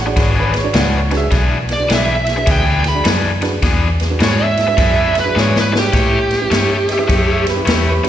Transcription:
Already playing: A1
0.01 F#5
0.06 D4 F#4 G#4 D5, muted overdriven electric guitar stroke
0.16 G#1 E3 B3 D4 G#4 C#5, kick, snare, ride
0.35 E3 B3 D4 G#4
0.39 B4
0.54 G#4 B4, muted overdriven electric guitar stroke, snare, ride
0.59 C#5
0.64 D4 F#4 G#4 D5
0.74 C#2 E3 B3 D4 G#4 F5, snare, ride
0.78 F#5
0.97 C#5
1.11 D4 F#4 G#4 B4, muted overdriven electric guitar stroke, snare, ride
1.16 G#4 E5
1.31 B1 E3 B3 D4 G#4, kick, snare, ride
1.69 G#4 B4, snare, ride
1.73 D5
1.79 D4 F#4 G#4 B4
1.89 B1 E3 B3 D4 G#4, snare, ride
1.93 E5
2.26 G#4 B4, snare, ride
2.36 D4 F#4 G#4 B4, muted overdriven electric guitar stroke
2.46 D2 E3 B3 D4 G#4, kick, snare, ride
2.51 G5
2.65 E3 B3 D4 G#4
2.84 G#4 B4, muted overdriven electric guitar stroke, snare, ride
2.88 B5
2.95 D4 F#4 G#4 D5
3.05 F#2 E3 B3 D4 G#4, snare, ride
3.42 D4 F#4 G#4 B4, muted overdriven electric guitar stroke, snare, ride
3.62 E2 E3 B3 D4 G#4, kick, snare, ride
4.00 G#4 B4, snare, ride
4.10 D4 F#4 G#4 B4
4.20 G#2 E3 B3 D4 G#4, snare, ride
4.24 C#5
4.43 E5
4.57 G#4 B4, snare, ride
4.67 D4 F#4 G#4 B4, muted overdriven electric guitar stroke
4.77 F#2 E3 B3 D4 G#4, kick, snare, ride
4.96 E3 B3 D4 G#4
5.15 G#4 B4, muted overdriven electric guitar stroke, snare, ride
5.20 B4
5.25 D4 F#4 G#4 B4
5.35 G#2 E3 B3 D4 G#4, snare
5.39 C#5
5.56 B4, snare
5.72 D4 F#4 G#4 C#5, muted overdriven electric guitar stroke, snare
5.79 G4
5.93 A2 A3 E4 G4 C#5, kick, snare, ride
6.30 G4 B4, snare, ride
6.41 C#4 E4 G4 B4
6.51 G2 A3 E4 G4 C#5, snare, ride
6.88 G4 B4 D#5, snare, ride
6.92 E5
6.98 C#4 E4 G4 B4, muted overdriven electric guitar stroke
7.08 F#2 A3 E4 G4 C#5, kick, snare, ride
7.12 E5
7.27 A3 E4 G4 C#5
7.31 E5
7.45 G4 B4, muted overdriven electric guitar stroke, snare, ride
7.49 G4 B4
7.56 C#4 E4 G4 B4
7.66 E2 A3 E4 G4 B4 C#5, snare, ride
7.88 G4 B4
8.04 C#4 E4 G4 B4, muted overdriven electric guitar stroke, muted fingered electric bass stroke, ride

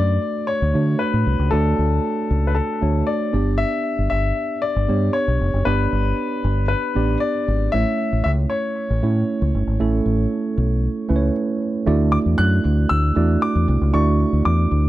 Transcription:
Already playing: F#2 A3 D4 F#4 D5
0.47 C#5
0.62 D2
0.74 D3 A3 D4 F#4 C#5
0.99 B4
1.14 A2
1.27 C2
1.39 C#2
1.51 D2 A3 D4 F#4 A4 D5
1.79 D2
2.31 C#2
2.47 B4
2.55 A4
2.81 D2 A3 D4 F#4 C#5
3.07 D5
3.33 G1 B3 D4 G4 D5
3.58 E5
3.98 G1
4.10 G1 E5
4.62 D5
4.76 G1
4.88 G2 B3 D4 G4 C#5
5.13 C#5
5.28 B1
5.41 F1
5.54 F#1
5.65 G1 B3 D4 G4 B4 D5
5.92 G1
6.44 G1
6.68 B4
6.95 A1 B3 D4 G4 D5
7.20 D5
7.48 G#1
7.72 A1 A3 C#4 E4 C#5 E5
8.13 A1
8.24 C#2 E5
8.50 C#5
8.90 A1
9.03 A2 A3 C#4 E4 C#5
9.42 C#2
9.54 G1
9.67 G#1
9.80 A1 A3 C#4 E4 A4
10.06 A1
10.58 B1
11.09 C#2 A3 C#4 E4 B4
11.16 C#5
11.86 D2 A3 D4 E4 F#4 D5
12.12 D6
12.26 E2
12.38 F#2 F#6
12.65 D2
12.89 D2 E6
13.16 E2 A3 D4 E4 F#4 D5
13.42 D6
13.55 E2
13.68 C2
13.81 C#2
13.93 D2 A3 D4 E4 F#4 D5 C#6
14.33 D2
14.45 E2 D6
14.72 D2

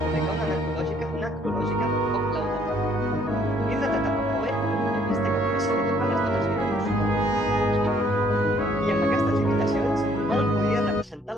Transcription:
Already playing: D#2 D#3 A#3 D#4 A#4 D#5 G#5
0.11 D#2 D#3 G5
0.46 A#3 D#4
0.79 D#2 D#3
1.12 A#3 D#4
1.44 G#1 G#2 B3 D#4 F#4 A#4 D#5 A#5
1.60 D#3
1.76 G#3 B3 D#5
1.91 D#4
2.07 G#1 G#2 B3
2.21 B4
2.37 G#3 B3 E4 G#4 D#5 G#5
2.53 B4
2.68 G#1 G#2 D#4 F#4 D#5 F#5
2.83 D#4
2.98 G#3 B3 D#5
3.13 D#3 B3 D#4 D#5
3.26 G#1 G#2 A#3 C#4 E4 C#5 E5
3.43 G#3
3.58 A#3 C#4 E5
3.73 C#4
3.87 G#1 G#2 E4
4.03 A#4
4.18 A#3 C#4 C#5 E5
4.33 E5
4.47 G#1 G#2 E4 G#4 C#5 G#5
4.63 E4
4.79 A#3 C#4 E5
4.95 G#3
5.08 G1 G2 E4 A#4 C#5 E5 C#6
5.26 G3
5.39 A#3 C#4 E5
5.55 C#4
5.68 G1 G2 E4
5.83 A#4
5.98 A#3 C#4 G#4 B4 C#5 E5 B5
6.13 E5
6.28 G1 G2 G4 A#4 C#5 A#5
6.41 E4
6.56 A#3 C#4 E4 G#4 E5 G#5
6.71 G3 D#4 G4 G5
6.84 G#1 G#2 G#3 B3 D#4 G#4 D#5 G#5
7.00 D#3
7.14 G#3 B3 D#5
7.28 B3
7.42 G#1 G#2 D#4
7.59 G#4
7.72 G#3 B3 B4 D#5
7.85 F#4 A#4 D#5 A#5
7.99 G#1 G#2 G#4 B4 B5
8.15 D#4
8.29 G#3 B3 D#5
8.45 D#3
8.57 G#1 G#2 C#4 E4 G#4 C#5 E5 C#6
8.74 E3
8.87 G#3 C#4 E5
9.02 C#4
9.16 G#1 G#2 E4
9.31 G#4
9.44 G#3 C#4 F#4 A#4 C#5 E5 A#5
9.60 E5
9.72 G#1 G#2 E4 G#4 C#5 G#5
9.89 E4
10.01 G#3 C#4 E5
10.15 E3 G#4 B4 B5
10.29 G#1 G#2 G#3 B3 D#4 B4 D#5 D#6
10.46 D#3
10.59 G#3 B3 D#5
10.75 B3
10.90 G#1 G#2 B3 D#4

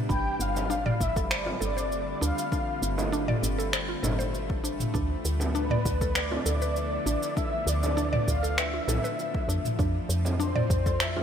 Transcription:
Already playing: G3 B4
0.09 G1 D3 A3 C4 D4 F4 G5 B5, kick, shaker
0.39 G1 F5, shaker
0.56 frame drum, shaker
0.70 D4, shaker
0.86 D5, mid tom
1.01 G1 E5, kick, shaker
1.16 A4, kick, shaker
1.31 C5 D5, finger snap, shaker
1.46 F4, frame drum
1.60 G1 A4 D5, shaker
1.77 C5, shaker
1.92 shaker
2.21 D2 D4 F5, shaker
2.38 shaker
2.52 D4, kick, shaker
2.82 G1, shaker
2.98 frame drum, shaker
3.12 D4, shaker
3.28 D5, mid tom
3.43 G1, shaker
3.58 A4, shaker
3.73 C5, finger snap, shaker
3.89 F4
4.03 G1 A4, mid tom, frame drum, shaker
4.19 C5, shaker
4.35 shaker
4.50 kick
4.64 D4, shaker
4.80 mid tom, shaker
4.94 D2 D3 F3 B3 D4 E4, kick, shaker
5.25 D2, shaker
5.40 frame drum, shaker
5.55 D4 B4, shaker
5.70 D5, mid tom
5.85 D2, kick, shaker
6.01 A4, kick, shaker
6.15 B4 D5, finger snap, shaker
6.31 F4, frame drum
6.46 D2 A4, shaker
6.62 B4, shaker
6.76 shaker
7.06 A1 D4, shaker
7.23 shaker
7.37 D4 E5, kick, shaker
7.66 D2 D5, shaker
7.83 frame drum, shaker
7.97 D4, shaker
8.13 D5, mid tom
8.28 D2 F5, kick, shaker
8.43 A4, shaker
8.58 B4 E5, finger snap, shaker
8.74 F4
8.88 B1 A4, mid tom, frame drum, shaker
9.04 B4, shaker
9.19 shaker
9.35 kick
9.48 F2 D4, shaker
9.65 mid tom, shaker
9.79 F2 C3 A3 C4 D4 F4, kick, shaker
10.09 F2, shaker
10.25 frame drum, shaker
10.40 D4 C5, shaker
10.55 D5, mid tom
10.70 F2, kick, shaker
10.86 A4, kick, shaker
11.00 C5 E5, finger snap, shaker
11.16 F4, frame drum

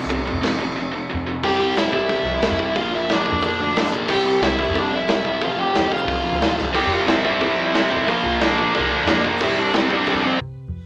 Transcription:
0.10 A1 F2 C3, kick, crash
0.27 A1 F2 C3, crash
0.43 A1 F2 C3, snare, crash
0.60 A1 F2 C3, crash
0.78 F2 C3
0.94 F2 C3
1.10 F2 C3
1.28 F2 C3
1.43 C2 C3 G3 C4 G4 G5, kick, crash
1.60 C2
1.76 C2 C3 G3 C4 E4 E5, snare, open hi-hat
1.93 C2 C3 G3 C4 E4 E5, kick
2.09 C2 C3 G3 C4, kick, open hi-hat
2.26 F2
2.42 C2 C3 G3 C4, snare, open hi-hat
2.59 C2 C3 G3 C4, kick
2.75 A#1 A#2 F3 A#3 F4 F5, kick, open hi-hat
2.92 A#1 E4 E5
3.09 A#1 A#2 F3 A#3 D5, snare, open hi-hat
3.13 D4
3.26 A#1 A#2 F3 A#3, kick
3.42 A#1 A#2 F3 A#3 D4 D5, kick, open hi-hat
3.60 D2
3.76 A#1 A#2 F3 A#3, snare, open hi-hat
3.92 A#1 A#2 F3 A#3, kick
4.08 C2 C3 G3 C4 G4 G5, kick, crash
4.25 C2
4.42 C2 C3 G3 C4 E4 E5, snare, open hi-hat
4.58 C2 C3 G3 C4 E4 E5, kick
4.75 C2 C3 G3 C4 D4 D5, kick, open hi-hat
4.91 F2
4.95 E4 E5
5.07 C2 C3 G3 C4, snare, open hi-hat
5.25 C2 C3 G3 C4 E5, kick
5.29 E4
5.41 F1 F2 C3 F3 F4 F5, kick, open hi-hat
5.57 F1 G4 G5
5.74 F1 F2 C3 F3, snare, open hi-hat
5.91 F1 F2 C3 F3 F4 F5, kick
6.08 F1 F2 C3 F3, kick, open hi-hat
6.24 A#1
6.41 F1 F2 C3 F3, snare, open hi-hat
6.57 F1 F2 C3 F3, snare
6.74 C2 C3 G3 C4 G4 G5, kick, open hi-hat, crash
6.90 C2 F4 F5
7.06 C2 C3 G3 C4 E4 E5, snare, open hi-hat
7.24 C2 C3 G3 C4 E4 E5, kick
7.41 C2 C3 G3 C4, kick, open hi-hat
7.56 F2
7.73 C2 C3 G3 C4, snare, open hi-hat
7.91 A1 C3 G3 C4, kick
8.07 A#1 A#2 F3 A#3 F4 F5, kick, open hi-hat
8.25 A#1
8.40 A#1 A#2 F3 A#3 D4 D5, snare, open hi-hat
8.58 A#1 A#2 F3 A#3, kick
8.74 A#1 A#2 F3 A#3 D4 D5, kick, open hi-hat
8.91 D2
9.07 A#1 A#2 F3 A#3, snare, open hi-hat
9.24 A#1 A#2 F3 A#3, kick
9.40 C2 C3 G3 C4 E4 E5, kick, crash
9.57 C2 D4 D5
9.73 C2 C3 G3 C4 C5, snare, open hi-hat
9.90 C2 C3 G3 C4 D4 D5, kick
10.07 C2 C3 G3 C4, kick, open hi-hat
10.23 F2 C4 C5

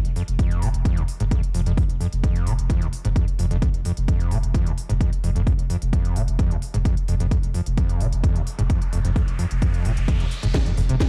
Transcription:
0.05 F1, closed hi-hat
0.16 F2, open hi-hat
0.28 F1, closed hi-hat
0.39 F2, kick, closed hi-hat
0.51 closed hi-hat
0.62 F1 A#2, open hi-hat
0.74 F1, closed hi-hat
0.85 F2, kick, closed hi-hat
0.97 F1 D#2, closed hi-hat
1.08 open hi-hat
1.20 F1 G#2, closed hi-hat
1.31 F2, kick, closed hi-hat
1.43 closed hi-hat
1.54 F1 F2, open hi-hat
1.66 F1 F2, closed hi-hat
1.77 F2, kick, open hi-hat
1.89 F1, closed hi-hat
2.00 F2, open hi-hat
2.12 F1, closed hi-hat
2.24 F2, kick, closed hi-hat
2.36 closed hi-hat
2.47 F1 A#2, open hi-hat
2.59 F1, closed hi-hat
2.70 F2, kick, closed hi-hat
2.82 F1 D#2, closed hi-hat
2.93 open hi-hat
3.05 F1 G#2, closed hi-hat
3.16 F2, kick, closed hi-hat
3.28 closed hi-hat
3.39 F1 F2, open hi-hat
3.51 F1 F2, closed hi-hat
3.62 F2, kick, closed hi-hat
3.74 F1, closed hi-hat
3.85 F2, open hi-hat
3.97 F1, closed hi-hat
4.08 F2, kick, closed hi-hat
4.20 closed hi-hat
4.31 F1 A#2, open hi-hat
4.43 F1, closed hi-hat
4.54 F2, kick, closed hi-hat
4.66 F1 D#2, closed hi-hat
4.78 open hi-hat
4.89 F1 G#2, closed hi-hat
5.01 F2, kick, closed hi-hat
5.13 closed hi-hat
5.24 F1 F2, open hi-hat
5.35 F1 F2, closed hi-hat
5.47 F2, kick, open hi-hat
5.59 F1, closed hi-hat
5.70 F2, open hi-hat
5.82 F1, closed hi-hat
5.93 F2, kick, closed hi-hat
6.05 closed hi-hat
6.16 F1 A#2, open hi-hat
6.28 F1, closed hi-hat
6.39 F2, kick, closed hi-hat
6.51 F1 D#2, closed hi-hat
6.62 open hi-hat
6.74 F1 G#2, closed hi-hat
6.85 F2, kick, closed hi-hat, riser
6.97 closed hi-hat
7.08 F1 F2, open hi-hat
7.20 F1 F2, closed hi-hat
7.31 F2, kick, closed hi-hat
7.43 F1, closed hi-hat
7.54 F2, open hi-hat
7.66 F1, closed hi-hat
7.77 F2, kick, closed hi-hat
7.89 closed hi-hat
8.00 F1 A#2, open hi-hat
8.12 F1, closed hi-hat
8.23 F2, kick, closed hi-hat
8.35 F1 D#2, closed hi-hat
8.47 open hi-hat
8.59 F1 G#2, closed hi-hat
8.70 F2, kick, closed hi-hat
8.82 closed hi-hat
8.93 F1 F2, open hi-hat
9.05 F1 F2, closed hi-hat
9.16 F2, kick, open hi-hat
9.28 F1, closed hi-hat
9.39 F2, open hi-hat
9.51 F1, closed hi-hat
9.62 F2, kick, closed hi-hat
9.74 closed hi-hat
9.85 F1 A#2, open hi-hat
9.97 F1, closed hi-hat
10.08 F2, kick, closed hi-hat
10.20 F1 D#2, closed hi-hat
10.31 open hi-hat
10.43 F1 G#2, closed hi-hat
10.54 F2, kick, snare, closed hi-hat, crash, impact
10.66 F2, closed hi-hat
10.77 F1 F2, open hi-hat
10.89 F1 C3, closed hi-hat
11.00 F1, kick, snare, closed hi-hat

